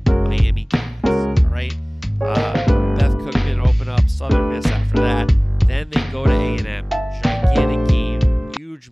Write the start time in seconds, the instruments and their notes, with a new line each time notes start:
0.06 upright bass F#1, grand piano G#3 C#4 F#4 A#4, kick, closed hi-hat
0.38 kick, closed hi-hat
0.58 muted upright bass stroke
0.71 upright bass A#1, snare, closed hi-hat
1.04 upright bass C#2, grand piano G#3 C#4 F#4 A#4, closed hi-hat
1.37 upright bass D#2, kick, closed hi-hat
1.70 closed hi-hat
2.02 upright bass G#1, closed hi-hat
2.21 grand piano G#4 C#5
2.34 grand piano A#4 D#5, snare, closed hi-hat
2.54 grand piano C5 F5, snare
2.67 upright bass G1, grand piano A3 D4 G4 B4, kick, closed hi-hat
3.00 kick, closed hi-hat
3.20 muted upright bass stroke
3.32 upright bass F#1, snare, closed hi-hat
3.65 upright bass A1, kick, open hi-hat
3.97 upright bass D2, kick, closed hi-hat
4.29 grand piano A3 D4 G4 B4, kick, closed hi-hat
4.64 upright bass G#1, snare, closed hi-hat
4.94 grand piano A3 D4 G4 B4, closed hi-hat
5.29 upright bass G1, kick, closed hi-hat
5.60 kick, closed hi-hat
5.81 muted upright bass stroke
5.93 upright bass F#1, snare, closed hi-hat
6.25 upright bass A1, grand piano A3 D4 G4 B4, kick, open hi-hat
6.58 upright bass G1, closed hi-hat
6.91 grand piano E5 A5, closed hi-hat
7.23 upright bass A1, grand piano D5 G5, snare, closed hi-hat
7.42 grand piano C#5 F#5, kick
7.55 upright bass A#1, grand piano A3 D4 G4 C5, closed hi-hat
7.89 kick, closed hi-hat
8.21 kick, closed hi-hat
8.42 muted upright bass stroke
8.54 closed hi-hat